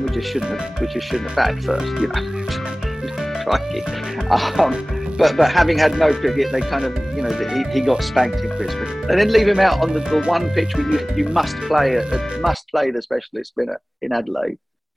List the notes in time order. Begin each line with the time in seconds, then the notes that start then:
0.07 G1 G4, bombo low, bombo rim, high conga, high timbale, long guiro
0.25 B4
0.41 B3 D4 G4 D5, bombo rim, high conga, high timbale, short guiro
0.59 E5, bombo rim, high conga, high timbale, short guiro
0.76 D2 D5, bombo low, bombo rim, high conga, high timbale, long guiro
1.10 D2 B3 D4 G4, bombo rim, high conga, high timbale, short guiro
1.27 bombo rim, high timbale, short guiro
1.45 C2 A4, bombo low, bombo rim, high timbale, long guiro
1.63 G4
1.79 C4 E4 G4, bombo rim, high conga, high timbale, short guiro
1.96 F#4, bombo rim, high conga, high timbale, short guiro
2.13 G2 G4, bombo low, bombo rim, high conga, high timbale, long guiro
2.33 G4
2.48 G2 C4 E4 G4 C5, bombo rim, high conga, low conga, high timbale, low timbale, short guiro
2.65 bombo rim, high timbale, short guiro
2.82 D2 A4, bombo low, bombo rim, high conga, high timbale, long guiro
3.01 C5
3.17 A3 D4 F#4 D5, bombo rim, high conga, high timbale, short guiro
3.35 E5, bombo rim, high timbale, short guiro
3.52 A1 D5, bombo low, bombo rim, high conga, high timbale, long guiro
3.70 high conga
3.86 A1 A3 D4 F#4, bombo rim, high conga, high timbale, short guiro
4.00 A4, bombo rim
4.04 G4, high timbale, short guiro
4.20 G1 A4, bombo low, bombo rim, high conga, high timbale, long guiro
4.55 B3 D4 G4, bombo rim, high conga, high timbale, short guiro
4.72 G4, bombo rim, low conga, high timbale, short guiro
4.89 D2 G4, bombo low, bombo rim, high conga, low timbale, long guiro
5.06 high conga, low timbale
5.23 D2 B3 D4 G4 A4, bombo rim, low conga, low timbale, short guiro
5.40 B4, bombo rim, low conga, low timbale, short guiro
5.58 G1, bombo low, cowbell, high conga, long guiro
5.75 bombo rim, high conga
5.92 D2 B3 D4 G4, bombo rim, high conga, short guiro
6.10 A4, short guiro
6.27 D2 B4, cowbell, high conga, low conga, long guiro
6.44 C5
6.61 B1 B3 D4 G4 D5, bombo low, bombo rim, high conga, short guiro
6.79 B4, short guiro
6.96 D2 C5, bombo low, cowbell, high conga, low conga, long guiro
7.13 D5, high conga
7.30 A1 A3 D4 F#4, bombo rim, high conga, short guiro
7.48 F#5, short guiro
7.64 A1 D5, cowbell, high conga, low conga, long guiro
7.99 F#2 A3 D4 E4 A4, bombo low, bombo rim, high conga, low conga, short guiro
8.17 B4, short guiro
8.33 G1, bombo low, cowbell, high conga, long guiro
8.51 bombo rim
8.68 D2 B3 D4 G4, bombo rim, high conga, short guiro
8.86 A4, short guiro
9.02 D2 B4, cowbell, high conga, low conga, long guiro
9.20 C5, high conga
9.36 B1 B3 D4 G4 D5, bombo low, bombo rim, high conga, low timbale, short guiro
9.54 B4, short guiro
9.71 C2 C5, bombo low, cowbell, high conga, high timbale, long guiro
9.89 D5, high timbale
10.05 G2 C4 E4 G4, bombo rim, high conga, low timbale, short guiro
10.23 E5, low timbale, short guiro
10.40 G2 C5, cowbell, high conga, low conga, long guiro
10.74 E2 C4 E4 G4 A4, bombo low, bombo rim, high conga, short guiro
10.92 B4, low timbale, short guiro
11.09 G1, bombo low, cowbell, high conga, long guiro
11.26 bombo rim
11.43 D2 B3 D4 G4, bombo rim, high conga, short guiro
11.60 A4, short guiro
11.78 D2 B4, cowbell, high conga, low conga, long guiro
11.95 C5, high conga
12.11 B1 B3 D4 G4 D5, bombo low, bombo rim, high conga, short guiro
12.29 B4, short guiro
12.46 D2 C5, bombo low, cowbell, high conga, low conga, long guiro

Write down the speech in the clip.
We just shouldn't have we just shouldn't have backed first, you know. Crikey. Um, but but having had no cricket, they kind of you know he, he got spanked in Brisbane, and then leave him out on the, the one pitch where you you must play a, a must play the specialist spinner in Adelaide.